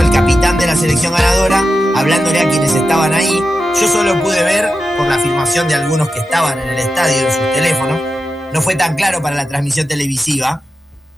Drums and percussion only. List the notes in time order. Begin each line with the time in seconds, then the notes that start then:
0.15 cross-stick, mid tom, shaker
0.28 kick, shaker
0.45 shaker
0.58 cross-stick, high conga, shaker
0.76 shaker
0.89 low conga, shaker
1.05 shaker
1.18 kick, cross-stick, clap, open hi-hat, shaker
1.35 shaker